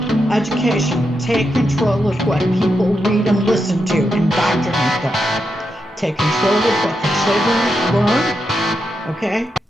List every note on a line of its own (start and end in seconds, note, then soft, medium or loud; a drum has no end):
0.09 0.47 D3 medium
0.09 0.47 A3 medium
0.52 0.71 D3 medium
0.52 0.70 B3 medium
0.71 0.91 D3 medium
0.71 0.91 B3 medium
0.92 1.31 E2 medium
0.92 1.31 B2 medium
1.34 1.54 E2 medium
1.34 1.54 C#3 medium
1.55 1.75 E2 medium
1.55 1.76 C#3 medium
1.78 2.16 E2 medium
1.78 2.17 B2 medium
2.20 2.39 E2 medium
2.20 2.39 C#3 medium
2.40 2.60 B2 medium
2.40 2.60 F#3 medium
2.62 3.00 B2 medium
2.62 3.01 F#3 medium
3.05 3.24 B2 medium
3.05 3.24 G#3 medium
3.26 3.45 B2 medium
3.26 3.46 G#3 medium
3.48 3.86 B2 medium
3.48 3.86 F#3 medium
3.90 4.09 B2 medium
3.90 4.09 G#3 medium
4.12 4.30 B2 medium
4.12 4.30 G#3 medium
4.31 4.52 E2 medium
4.31 4.52 B2 loud
4.31 4.53 E3 loud
4.53 4.70 E2 medium
4.53 4.70 B2 medium
4.74 4.94 B2 medium
4.74 4.94 F#3 medium
4.74 4.95 B3 loud
4.94 muted overdriven electric guitar stroke medium
5.14 5.35 A2 medium
5.14 5.36 E3 medium
5.14 5.36 A3 loud
6.19 6.61 B2 medium
6.19 6.61 F#3 medium
6.19 6.61 B3 medium
6.61 6.82 A2 loud
6.61 6.82 E3 loud
6.61 6.82 A3 loud
6.84 muted overdriven electric guitar stroke medium
7.04 7.25 G2 medium
7.04 7.25 D3 loud
7.04 7.25 G3 loud
7.26 7.46 E2 loud
7.26 7.46 B2 loud
7.26 7.45 E3 medium
7.46 7.66 A2 medium
7.46 7.66 E3 loud
7.46 7.67 A3 loud
7.65 7.86 E2 medium
7.65 7.86 B2 loud
7.65 7.87 E3 loud
7.87 8.04 E2 medium
7.87 8.05 B2 medium
8.07 8.29 B2 medium
8.07 8.29 F#3 loud
8.07 8.29 B3 loud
8.28 muted overdriven electric guitar stroke medium
8.49 8.71 A2 medium
8.49 8.71 E3 loud
8.49 8.71 A3 medium